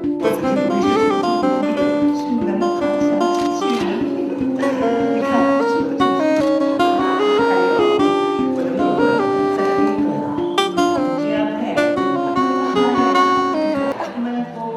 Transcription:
0.04 0.30 D4 medium
0.24 0.33 A3 medium
0.43 0.56 C4 medium
0.43 0.70 C4 medium
0.56 0.69 D4 medium
0.70 0.85 F4 medium
0.83 0.96 D4 medium
0.83 0.98 G4 medium
0.97 1.12 A4 medium
1.03 1.29 D4 medium
1.11 1.23 G4 medium
1.23 1.41 F4 medium
1.42 1.61 C4 medium
1.42 1.69 D4 medium
1.63 1.75 D4 medium
1.77 2.13 D4 medium
1.82 1.95 D4 medium
2.02 2.28 D4 medium
2.41 2.68 F4 medium
2.61 2.80 F4 medium
2.81 3.18 D4 medium
2.81 2.95 D4 medium
3.01 3.28 D4 medium
3.20 3.58 F4 medium
3.41 3.68 D4 medium
3.61 3.80 G4 medium
3.81 3.94 F4 medium
4.01 4.27 C#4 medium
4.41 4.67 C4 medium
4.62 4.71 C#4 medium
4.81 5.23 A#3 medium
4.81 4.94 C#4 medium
5.00 5.27 C#4 medium
5.22 5.62 C#4 medium
5.41 5.67 C#4 medium
5.61 5.80 A#4 medium
5.80 5.93 C#4 medium
6.00 6.26 C#4 medium
6.00 6.22 F#4 medium
6.20 6.42 D#4 medium
6.40 6.60 C#4 medium
6.40 6.66 D#4 medium
6.60 6.79 C#4 medium
6.79 6.93 C#4 medium
6.79 7.01 F4 medium
6.99 7.26 C#4 medium
6.99 7.21 F#4 medium
7.19 7.40 G#4 medium
7.39 7.66 C#4 medium
7.39 7.81 A#4 loud
7.79 7.92 F4 medium
7.79 7.99 G#4 loud
7.99 8.26 D4 medium
7.99 8.55 G4 medium
8.39 8.65 C4 medium
8.78 8.92 D4 medium
8.78 9.00 F4 medium
8.99 9.25 D4 medium
8.99 9.21 A#4 medium
9.19 9.58 G4 medium
9.39 9.65 D4 medium
9.59 9.96 G4 medium
9.78 9.92 D4 medium
9.98 10.25 D4 medium
10.38 10.65 F4 medium
10.58 10.67 G4 medium
10.77 10.91 D4 medium
10.77 10.99 F4 loud
10.97 11.19 C4 medium
10.97 11.24 D4 medium
11.18 11.38 D4 medium
11.38 11.64 D4 medium
11.77 11.96 D4 loud
11.77 11.91 F4 medium
11.96 12.24 C#4 medium
11.96 12.17 F#4 medium
12.16 12.35 F4 medium
12.35 12.64 C4 medium
12.35 12.73 F#4 medium
12.75 12.91 C#4 medium
12.75 12.96 G#4 medium
12.94 13.24 C#4 medium
12.94 13.14 F#4 medium
13.15 13.56 F#4 loud
13.37 13.64 C#4 medium
13.54 13.76 D#4 medium
13.75 13.92 C#4 medium
13.75 13.90 C#4 medium

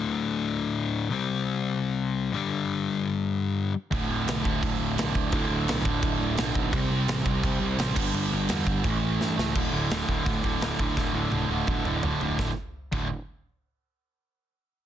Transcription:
0.00 1.09 D2 medium
0.00 1.10 A2 loud
0.00 1.11 D3 loud
1.10 2.32 C3 loud
1.10 2.33 G3 loud
1.10 2.34 C4 loud
2.33 3.72 G2 loud
2.33 3.73 D3 loud
2.33 3.74 G3 loud
3.91 4.07 D1 loud
3.91 4.47 D2 medium
3.91 4.44 A2 loud
3.91 4.43 D3 loud
3.91 kick loud
3.91 crash medium
4.09 4.24 D1 medium
4.27 4.42 B1 loud
4.27 snare loud
4.27 crash medium
4.44 4.60 D1 medium
4.44 4.95 D2 medium
4.44 4.96 A2 medium
4.44 4.96 D3 medium
4.44 kick loud
4.63 4.77 D1 medium
4.63 kick loud
4.63 crash medium
4.79 4.94 D1 medium
4.96 5.11 B1 medium
4.96 5.30 D2 medium
4.96 5.31 A2 medium
4.96 5.32 D3 loud
4.96 snare loud
4.96 crash medium
5.15 5.30 D1 loud
5.15 kick medium
5.31 5.47 D1 loud
5.31 5.83 D2 loud
5.31 5.84 A2 loud
5.31 5.83 D3 loud
5.31 kick loud
5.31 crash medium
5.49 5.64 D1 medium
5.68 5.82 B1 loud
5.68 snare loud
5.68 crash medium
5.84 6.00 D1 medium
5.84 6.35 D2 medium
5.84 6.37 A2 medium
5.84 6.36 D3 medium
5.84 kick loud
6.02 6.18 D1 loud
6.02 kick loud
6.02 crash medium
6.20 6.35 D1 medium
6.36 6.52 B1 medium
6.36 6.71 D2 medium
6.36 6.72 A2 medium
6.36 6.73 D3 loud
6.36 snare loud
6.36 crash medium
6.55 6.70 B1 medium
6.55 kick medium
6.71 6.88 C2 loud
6.71 7.24 C3 loud
6.71 7.25 G3 loud
6.71 7.23 C4 loud
6.71 kick loud
6.71 crash medium
6.90 7.05 C2 medium
7.08 7.23 A1 loud
7.08 snare loud
7.08 crash medium
7.24 7.40 C2 medium
7.24 7.75 C3 medium
7.24 7.77 G3 medium
7.24 7.76 C4 medium
7.24 kick medium
7.43 7.58 C2 loud
7.43 kick loud
7.43 crash medium
7.60 7.75 C2 medium
7.77 7.93 A1 medium
7.77 7.94 C3 medium
7.77 7.95 G3 medium
7.77 7.96 C4 loud
7.77 snare loud
7.77 crash medium
7.95 8.11 G1 medium
7.95 8.47 G2 medium
7.95 8.48 D3 loud
7.95 8.48 G3 loud
7.95 kick loud
7.95 crash loud
8.14 8.28 G1 loud
8.14 crash medium
8.32 8.47 G1 medium
8.48 8.64 E2 loud
8.48 8.82 G2 medium
8.48 8.83 D3 medium
8.48 8.84 G3 medium
8.48 snare loud
8.48 crash medium
8.66 8.81 G1 loud
8.66 kick loud
8.83 8.99 A1 medium
8.83 9.36 A2 loud
8.83 9.37 E3 loud
8.83 9.35 A3 loud
8.83 kick loud
8.83 crash medium
9.02 9.17 A1 medium
9.20 9.35 G2 medium
9.20 snare medium
9.37 9.53 C#2 medium
9.37 9.54 A2 medium
9.37 9.54 E3 medium
9.37 9.53 A3 loud
9.37 snare loud
9.55 9.67 D1 medium
9.55 9.72 D2 medium
9.55 9.72 A2 medium
9.55 9.73 D3 loud
9.55 kick loud
9.55 crash loud
9.73 9.84 D1 medium
9.73 9.90 D2 medium
9.73 9.90 A2 medium
9.73 9.91 D3 medium
9.90 10.02 D1 medium
9.90 10.08 D2 medium
9.90 10.08 A2 loud
9.90 10.09 D3 loud
9.90 snare loud
9.90 open hi-hat medium
10.08 10.20 D1 medium
10.08 10.25 D2 medium
10.08 10.25 A2 medium
10.08 10.27 D3 medium
10.08 kick medium
10.26 10.38 D1 medium
10.26 10.43 D2 medium
10.26 10.43 A2 medium
10.26 10.44 D3 medium
10.26 kick loud
10.26 open hi-hat medium
10.44 10.55 D1 medium
10.44 10.61 D2 loud
10.44 10.61 A2 medium
10.44 10.62 D3 loud
10.44 kick medium
10.61 10.73 D1 medium
10.61 10.79 D2 medium
10.61 10.79 A2 medium
10.61 10.80 D3 loud
10.61 snare loud
10.61 open hi-hat medium
10.79 10.91 D1 medium
10.79 10.95 D2 medium
10.79 10.96 A2 medium
10.79 10.97 D3 medium
10.79 kick medium
10.97 11.08 D1 loud
10.97 11.13 D2 medium
10.97 11.14 A2 medium
10.97 11.14 D3 loud
10.97 kick loud
10.97 snare medium
11.13 11.25 D1 medium
11.13 11.31 D2 medium
11.13 11.31 A2 medium
11.13 11.32 D3 medium
11.32 11.44 D1 medium
11.32 11.49 D2 medium
11.32 11.49 A2 medium
11.32 11.50 D3 loud
11.32 high tom medium
11.49 11.61 D1 medium
11.49 11.67 D2 medium
11.49 11.68 A2 medium
11.49 11.68 D3 medium
11.67 11.79 D1 medium
11.67 11.85 D2 medium
11.67 11.85 A2 medium
11.67 11.86 D3 medium
11.67 kick loud
11.67 mid tom medium
11.85 11.96 D1 medium
11.85 12.02 D2 medium
11.85 12.03 A2 loud
11.85 12.03 D3 medium
11.85 mid tom medium
12.03 12.15 D1 medium
12.03 12.20 D2 medium
12.03 12.21 A2 medium
12.03 12.21 D3 medium
12.03 floor tom medium
12.21 12.33 D1 medium
12.21 12.37 D2 medium
12.21 12.38 A2 medium
12.21 12.39 D3 medium
12.21 floor tom medium
12.39 12.49 D1 medium
12.39 12.49 D2 medium
12.39 12.50 A2 medium
12.39 12.50 D3 medium
12.39 kick medium
12.39 snare medium
12.92 13.09 D1 medium
12.92 13.07 D2 medium
12.92 13.07 A2 medium
12.92 13.07 D3 medium
12.92 kick loud
12.92 crash medium

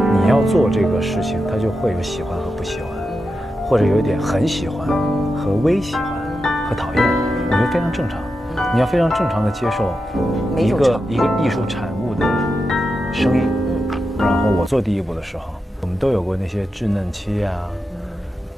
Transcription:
0.00 0.17 E1 medium
0.00 0.22 G3 medium
0.00 0.24 A3 medium
0.00 0.24 B3 medium
0.00 0.24 C4 medium
0.00 0.24 D4 loud
0.00 0.24 G4 soft
0.00 0.24 A4 soft
0.00 0.24 F#5 soft
0.00 0.24 G5 soft
0.24 3.79 F1 medium
0.24 3.25 A3 medium
0.54 1.02 G4 soft
0.83 1.32 D#5 soft
1.14 1.62 F5 soft
1.45 1.93 D#5 soft
1.76 2.23 F5 soft
2.08 2.54 G4 soft
2.35 2.64 A4 soft
2.67 3.13 G4 soft
2.67 3.79 G6 soft
2.67 3.81 D#7 soft
2.96 3.43 F5 soft
3.26 3.55 G5 soft
3.58 3.84 F5 soft
3.80 4.84 G1 soft
3.80 4.86 B3 soft
3.80 4.86 D4 soft
3.80 4.87 A4 soft
3.80 4.87 B4 soft
4.86 6.93 G1 soft
4.86 6.93 B3 soft
4.86 6.94 D4 soft
4.86 6.94 A4 soft
4.86 6.95 B4 soft
4.86 5.93 D6 medium
4.90 5.90 D5 soft
4.90 5.90 G5 soft
4.90 5.90 B5 soft
5.93 6.42 G5 medium
5.93 6.42 C6 medium
5.93 6.42 E6 medium
5.93 6.45 G6 medium
6.44 6.95 A5 medium
6.44 6.95 D6 medium
6.44 6.95 F#6 medium
6.44 6.98 A6 medium
6.95 10.09 B1 soft
6.95 10.09 B3 soft
6.95 10.09 D4 soft
6.95 10.10 F#4 soft
6.95 10.10 B4 soft
6.95 7.49 B5 medium
6.95 7.49 E6 medium
6.95 7.49 G6 medium
6.95 7.52 B6 medium
7.52 8.55 A5 medium
7.52 8.55 D6 medium
7.52 8.55 F#6 medium
7.52 8.59 A6 medium
8.57 9.08 F#5 medium
8.57 9.08 B5 medium
8.57 9.07 D6 medium
8.57 9.10 F#6 medium
9.11 9.60 E5 medium
9.11 9.60 A5 medium
9.11 9.60 C6 medium
9.11 9.63 E6 medium
9.64 10.12 D5 soft
9.64 10.13 G5 medium
9.64 10.12 B5 soft
9.64 10.15 D6 medium
10.14 11.13 A1 medium
10.14 11.14 G3 soft
10.14 11.15 C4 soft
10.14 11.16 A4 soft
10.14 11.16 B4 soft
11.15 12.15 A1 soft
11.15 12.16 G3 soft
11.15 12.16 C4 soft
11.15 12.17 A4 soft
11.15 12.17 B4 soft
11.15 12.20 E6 medium
11.20 12.17 E5 soft
11.20 12.17 A5 medium
11.20 12.17 C6 medium
12.18 13.16 G1 soft
12.18 13.17 G3 soft
12.18 13.18 A#3 soft
12.18 13.18 F4 soft
12.18 12.67 D6 medium
12.18 12.71 A6 medium
12.23 13.19 A4 soft
12.23 12.68 A5 medium
12.23 12.68 F6 medium
12.70 13.17 A#5 medium
12.70 13.17 E6 medium
12.70 13.17 G6 medium
12.70 13.20 A#6 medium
13.17 14.16 F2 soft
13.17 14.17 G#3 soft
13.17 14.17 C4 soft
13.17 14.18 D#4 soft
13.17 14.18 G4 soft
14.17 14.66 F2 soft
14.17 14.66 G#3 soft
14.17 14.66 C4 soft
14.17 14.66 D#4 soft
14.17 14.66 A#5 medium
14.17 14.66 F6 medium
14.21 14.66 G4 soft
14.21 14.66 F5 soft
14.21 14.66 D6 medium

